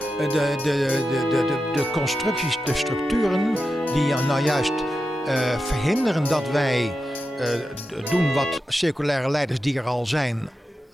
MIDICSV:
0, 0, Header, 1, 7, 480
1, 0, Start_track
1, 0, Key_signature, 4, "minor"
1, 0, Tempo, 593472
1, 719, Time_signature, 6, 3, 24, 8
1, 3602, Tempo, 601202
1, 6894, End_track
2, 0, Start_track
2, 0, Title_t, "Recorder"
2, 0, Program_c, 0, 74
2, 1, Note_on_c, 0, 80, 60
2, 480, Note_off_c, 0, 80, 0
2, 734, Note_on_c, 0, 80, 66
2, 1442, Note_on_c, 0, 78, 66
2, 1454, Note_off_c, 0, 80, 0
2, 2160, Note_off_c, 0, 78, 0
2, 2166, Note_on_c, 0, 78, 63
2, 2869, Note_off_c, 0, 78, 0
2, 2877, Note_on_c, 0, 78, 61
2, 2912, Note_on_c, 0, 76, 67
2, 2920, Note_off_c, 0, 78, 0
2, 3586, Note_off_c, 0, 76, 0
2, 3603, Note_on_c, 0, 81, 64
2, 3935, Note_off_c, 0, 81, 0
2, 3946, Note_on_c, 0, 80, 59
2, 4315, Note_on_c, 0, 78, 59
2, 4327, Note_off_c, 0, 80, 0
2, 5025, Note_off_c, 0, 78, 0
2, 5030, Note_on_c, 0, 76, 61
2, 6215, Note_off_c, 0, 76, 0
2, 6483, Note_on_c, 0, 76, 91
2, 6851, Note_on_c, 0, 73, 81
2, 6863, Note_off_c, 0, 76, 0
2, 6894, Note_off_c, 0, 73, 0
2, 6894, End_track
3, 0, Start_track
3, 0, Title_t, "Cornet"
3, 0, Program_c, 1, 56
3, 4, Note_on_c, 1, 72, 81
3, 486, Note_off_c, 1, 72, 0
3, 724, Note_on_c, 1, 68, 92
3, 1445, Note_on_c, 1, 69, 81
3, 1457, Note_off_c, 1, 68, 0
3, 1681, Note_on_c, 1, 71, 92
3, 1693, Note_off_c, 1, 69, 0
3, 2154, Note_off_c, 1, 71, 0
3, 2158, Note_on_c, 1, 66, 88
3, 2866, Note_off_c, 1, 66, 0
3, 2888, Note_on_c, 1, 68, 77
3, 3109, Note_off_c, 1, 68, 0
3, 3114, Note_on_c, 1, 71, 94
3, 3606, Note_on_c, 1, 66, 88
3, 3618, Note_off_c, 1, 71, 0
3, 4305, Note_off_c, 1, 66, 0
3, 4310, Note_on_c, 1, 68, 78
3, 4785, Note_off_c, 1, 68, 0
3, 4796, Note_on_c, 1, 63, 63
3, 5033, Note_off_c, 1, 63, 0
3, 5041, Note_on_c, 1, 61, 71
3, 5747, Note_off_c, 1, 61, 0
3, 6491, Note_on_c, 1, 68, 63
3, 6894, Note_off_c, 1, 68, 0
3, 6894, End_track
4, 0, Start_track
4, 0, Title_t, "Viola"
4, 0, Program_c, 2, 41
4, 9, Note_on_c, 2, 63, 60
4, 722, Note_off_c, 2, 63, 0
4, 729, Note_on_c, 2, 64, 64
4, 1446, Note_on_c, 2, 63, 69
4, 1458, Note_off_c, 2, 64, 0
4, 2162, Note_on_c, 2, 62, 63
4, 2174, Note_off_c, 2, 63, 0
4, 2887, Note_on_c, 2, 59, 69
4, 2899, Note_off_c, 2, 62, 0
4, 3591, Note_off_c, 2, 59, 0
4, 3596, Note_on_c, 2, 63, 59
4, 4312, Note_on_c, 2, 60, 61
4, 4324, Note_off_c, 2, 63, 0
4, 5021, Note_off_c, 2, 60, 0
4, 5026, Note_on_c, 2, 61, 54
4, 6291, Note_off_c, 2, 61, 0
4, 6489, Note_on_c, 2, 73, 84
4, 6894, Note_off_c, 2, 73, 0
4, 6894, End_track
5, 0, Start_track
5, 0, Title_t, "Lute"
5, 0, Program_c, 3, 24
5, 0, Note_on_c, 3, 44, 47
5, 0, Note_on_c, 3, 56, 41
5, 0, Note_on_c, 3, 63, 46
5, 0, Note_on_c, 3, 68, 44
5, 685, Note_off_c, 3, 56, 0
5, 690, Note_off_c, 3, 63, 0
5, 693, Note_off_c, 3, 44, 0
5, 694, Note_off_c, 3, 68, 0
5, 696, Note_on_c, 3, 59, 43
5, 702, Note_on_c, 3, 64, 42
5, 717, Note_on_c, 3, 68, 44
5, 724, Note_on_c, 3, 52, 52
5, 1403, Note_off_c, 3, 59, 0
5, 1407, Note_off_c, 3, 52, 0
5, 1407, Note_off_c, 3, 64, 0
5, 1412, Note_on_c, 3, 59, 45
5, 1414, Note_off_c, 3, 68, 0
5, 1421, Note_on_c, 3, 63, 45
5, 1434, Note_on_c, 3, 66, 47
5, 1440, Note_on_c, 3, 47, 48
5, 2123, Note_off_c, 3, 59, 0
5, 2126, Note_off_c, 3, 47, 0
5, 2127, Note_off_c, 3, 63, 0
5, 2134, Note_off_c, 3, 66, 0
5, 2135, Note_on_c, 3, 57, 51
5, 2142, Note_on_c, 3, 62, 46
5, 2153, Note_on_c, 3, 66, 46
5, 2165, Note_on_c, 3, 50, 51
5, 2846, Note_off_c, 3, 57, 0
5, 2850, Note_off_c, 3, 62, 0
5, 2851, Note_off_c, 3, 50, 0
5, 2854, Note_on_c, 3, 56, 44
5, 2856, Note_off_c, 3, 66, 0
5, 2864, Note_on_c, 3, 59, 45
5, 2873, Note_on_c, 3, 64, 46
5, 2884, Note_on_c, 3, 52, 53
5, 3567, Note_off_c, 3, 56, 0
5, 3571, Note_off_c, 3, 52, 0
5, 3572, Note_off_c, 3, 59, 0
5, 3574, Note_on_c, 3, 57, 47
5, 3576, Note_off_c, 3, 64, 0
5, 3586, Note_on_c, 3, 63, 47
5, 3593, Note_on_c, 3, 66, 46
5, 3605, Note_on_c, 3, 51, 48
5, 4283, Note_off_c, 3, 57, 0
5, 4288, Note_off_c, 3, 51, 0
5, 4289, Note_off_c, 3, 63, 0
5, 4290, Note_on_c, 3, 56, 45
5, 4292, Note_off_c, 3, 66, 0
5, 4299, Note_on_c, 3, 60, 41
5, 4305, Note_on_c, 3, 66, 43
5, 4320, Note_on_c, 3, 44, 50
5, 4991, Note_off_c, 3, 56, 0
5, 5001, Note_on_c, 3, 56, 44
5, 5008, Note_off_c, 3, 44, 0
5, 5008, Note_off_c, 3, 60, 0
5, 5011, Note_off_c, 3, 66, 0
5, 5013, Note_on_c, 3, 61, 40
5, 5025, Note_on_c, 3, 64, 40
5, 5029, Note_on_c, 3, 49, 48
5, 6207, Note_off_c, 3, 49, 0
5, 6433, Note_off_c, 3, 56, 0
5, 6439, Note_off_c, 3, 61, 0
5, 6445, Note_off_c, 3, 64, 0
5, 6450, Note_on_c, 3, 56, 48
5, 6460, Note_on_c, 3, 59, 51
5, 6469, Note_on_c, 3, 64, 51
5, 6479, Note_on_c, 3, 40, 51
5, 6894, Note_off_c, 3, 40, 0
5, 6894, Note_off_c, 3, 56, 0
5, 6894, Note_off_c, 3, 59, 0
5, 6894, Note_off_c, 3, 64, 0
5, 6894, End_track
6, 0, Start_track
6, 0, Title_t, "Bassoon"
6, 0, Program_c, 4, 70
6, 0, Note_on_c, 4, 44, 57
6, 690, Note_off_c, 4, 44, 0
6, 721, Note_on_c, 4, 52, 60
6, 1435, Note_on_c, 4, 47, 65
6, 1447, Note_off_c, 4, 52, 0
6, 2024, Note_off_c, 4, 47, 0
6, 2162, Note_on_c, 4, 50, 62
6, 2884, Note_on_c, 4, 52, 65
6, 2896, Note_off_c, 4, 50, 0
6, 3596, Note_off_c, 4, 52, 0
6, 3601, Note_on_c, 4, 51, 63
6, 4318, Note_on_c, 4, 44, 61
6, 4330, Note_off_c, 4, 51, 0
6, 5037, Note_on_c, 4, 49, 57
6, 5049, Note_off_c, 4, 44, 0
6, 6243, Note_off_c, 4, 49, 0
6, 6481, Note_on_c, 4, 40, 69
6, 6894, Note_off_c, 4, 40, 0
6, 6894, End_track
7, 0, Start_track
7, 0, Title_t, "Drums"
7, 8, Note_on_c, 9, 54, 49
7, 89, Note_off_c, 9, 54, 0
7, 245, Note_on_c, 9, 54, 46
7, 326, Note_off_c, 9, 54, 0
7, 477, Note_on_c, 9, 54, 43
7, 558, Note_off_c, 9, 54, 0
7, 720, Note_on_c, 9, 54, 68
7, 801, Note_off_c, 9, 54, 0
7, 1434, Note_on_c, 9, 54, 47
7, 1515, Note_off_c, 9, 54, 0
7, 1683, Note_on_c, 9, 54, 43
7, 1764, Note_off_c, 9, 54, 0
7, 1920, Note_on_c, 9, 54, 46
7, 2000, Note_off_c, 9, 54, 0
7, 2158, Note_on_c, 9, 54, 71
7, 2239, Note_off_c, 9, 54, 0
7, 2882, Note_on_c, 9, 54, 49
7, 2963, Note_off_c, 9, 54, 0
7, 3132, Note_on_c, 9, 54, 46
7, 3213, Note_off_c, 9, 54, 0
7, 3371, Note_on_c, 9, 54, 47
7, 3452, Note_off_c, 9, 54, 0
7, 3615, Note_on_c, 9, 54, 64
7, 3694, Note_off_c, 9, 54, 0
7, 4324, Note_on_c, 9, 54, 48
7, 4404, Note_off_c, 9, 54, 0
7, 4560, Note_on_c, 9, 54, 46
7, 4640, Note_off_c, 9, 54, 0
7, 4802, Note_on_c, 9, 54, 44
7, 4881, Note_off_c, 9, 54, 0
7, 5039, Note_on_c, 9, 54, 67
7, 5119, Note_off_c, 9, 54, 0
7, 5755, Note_on_c, 9, 54, 48
7, 5835, Note_off_c, 9, 54, 0
7, 6001, Note_on_c, 9, 54, 39
7, 6081, Note_off_c, 9, 54, 0
7, 6250, Note_on_c, 9, 54, 44
7, 6330, Note_off_c, 9, 54, 0
7, 6486, Note_on_c, 9, 54, 75
7, 6566, Note_off_c, 9, 54, 0
7, 6894, End_track
0, 0, End_of_file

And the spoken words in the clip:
de, de, de, de, de, de constructies, de structuren die nou juist uh, verhinderen dat wij uh, doen wat circulaire leiders die er al zijn